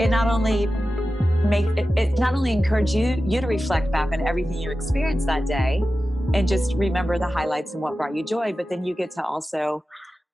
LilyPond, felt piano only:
\new Staff \with { instrumentName = "Felt piano" } { \time 4/4 \key cis \minor \tempo 4 = 130 bis'4 gis'2 r4 | r8 b'4. cis''4. dis''8 | cis''4 b'2 r4 | r8 a'4. b'4. cis''8 |
bis'4 gis'2 r4 | }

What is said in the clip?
it not only make it, it not only encourage you you to reflect back on everything you experienced that day and just remember the highlights and what brought you joy but then you get to also